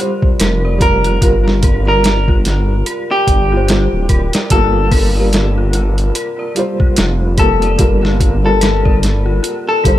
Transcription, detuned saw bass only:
0.41 F1
1.22 G1
3.28 G1
3.93 D1
4.10 D1
4.51 G1
6.98 F1
7.79 G1
9.85 G1

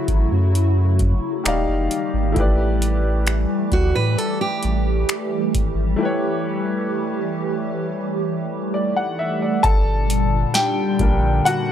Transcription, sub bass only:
0.08 A1
0.32 F#2
1.46 D#1
1.68 F1
2.14 G#1
2.37 A1
3.72 D2
3.96 A2
4.64 A1
5.55 G#1
9.64 G1
11.00 A#1

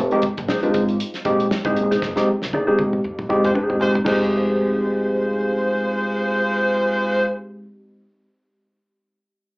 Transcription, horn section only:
3.44 G#3 F4 C5
3.80 G#3 F4 C5
4.06 G#3 F4 C5

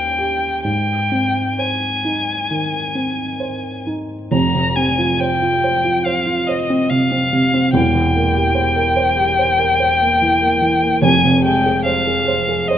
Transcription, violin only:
Already playing: G5
0.64 G5
1.59 G#5
4.33 A#5
4.76 G#5
5.20 G5
6.05 F5
6.47 D#5
6.90 F5
7.74 G5
11.04 G#5
11.44 G5
11.85 F5
12.68 D#5

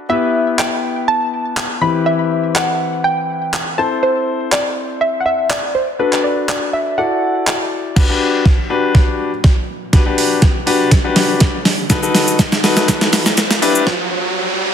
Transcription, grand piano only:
0.09 B3 E4 G4 B4
1.81 E3 C4 E4 G4 B4
3.78 C4 E4 A4 C5
5.99 D4 F#4 A4 B4
6.97 E4 F#4 A4 D5
7.96 D4 F#4 G4 B4
8.09 D4 F#4 G4 B4
8.70 D4 F#4 G4 B4
9.93 D4 F#4 G4 B4
10.06 D4 F#4 G4 B4
10.66 D4 F#4 G4 B4
11.04 D4 F#4 G4 B4
11.90 D#4 F#4 A4 B4
12.02 D#4 F#4 A4 B4
12.63 D#4 F#4 A4 B4
13.62 D4 E4 G4 B4

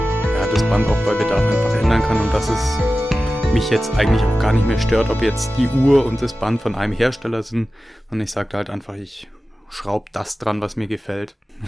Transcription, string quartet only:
Already playing: A3 E5 B5 C#6
1.84 F#5 D6
4.07 C#4 A4 B4 E5

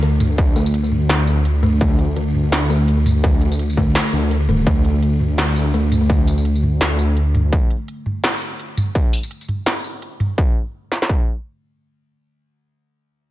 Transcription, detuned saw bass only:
0.02 D2
1.09 D2
1.81 D2
2.88 D2
4.13 D2
4.49 D#1
4.67 D2
5.74 D2
6.81 D2

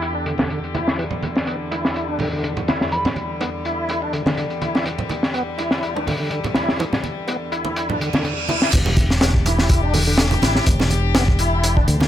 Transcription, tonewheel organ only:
Already playing: E4
0.15 D4
0.26 D3
0.39 D3
0.50 D3
0.75 E4
0.99 E3
1.47 B3
1.71 E4
2.09 D4
2.20 D3
2.33 D3
2.44 D3
2.68 E4
2.92 E3
3.41 B3
3.65 E4
4.02 D4
4.13 D3
4.26 D3
4.37 D3
4.61 E4
4.86 E3
5.34 B3
5.58 E4
5.96 D4
6.07 D3
6.20 D3
6.31 D3
6.55 E4
6.79 E3
7.28 B3
7.52 E4
7.89 D4
8.00 D3
8.13 D3
8.24 D3
8.48 E4
8.73 E3
9.21 B3
9.46 E4
9.83 D4
9.94 D3
10.07 D3
10.19 D3
10.43 E4
10.67 E3
11.15 B3
11.40 E4
11.77 D4
11.88 D3
12.01 D3

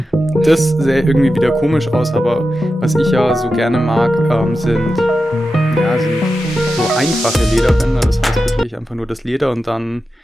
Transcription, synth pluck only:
0.13 D#3
0.35 F#3
0.58 D#3
0.81 F#3
1.04 D#3
1.26 F#3
1.49 D#5
1.71 A#2
1.94 D#3
2.16 F#3
2.39 D#3
2.62 F#3
2.83 D#3
3.06 F#3
3.29 D#5
3.51 A#3
3.74 D#3
3.97 F#3
4.18 D#3
4.41 F#3
4.64 D#3
4.86 F#3
5.09 D#5
5.32 A#2
5.54 D#3
5.77 F#3
6.00 D#3
6.22 F#3
6.45 D#3
6.67 F#3
6.90 D#5
7.13 A#3

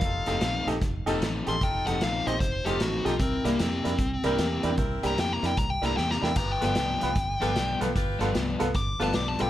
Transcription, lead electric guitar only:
Already playing: F5
1.48 C6
1.63 G5
1.87 F#5
2.04 F5
2.26 D#5
2.40 C5
2.65 G4
2.82 F#4
3.06 F4
3.20 C4
3.46 A#3
3.61 C4
5.07 A#5
5.20 G5
5.33 A#5
5.46 G5
5.58 A#5
5.70 G5
5.86 A#5
5.97 G5
6.11 A#5
6.24 G5
6.37 A#5
6.52 G5
6.65 G5
8.76 D6
9.03 A5
9.15 D6
9.28 A5
9.41 G5

